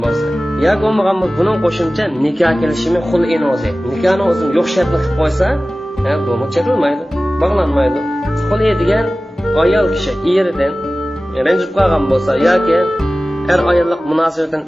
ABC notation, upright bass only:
X:1
M:4/4
L:1/8
Q:1/4=102
K:Gm
V:1 name="Upright bass" clef=bass
D,,4 A,,,4 | B,,,4 F,,4 | C,,4 G,,4 | D,,4 A,,,4 |
G,,,4 D,,4 | G,,, G,,,3 D,,4 |]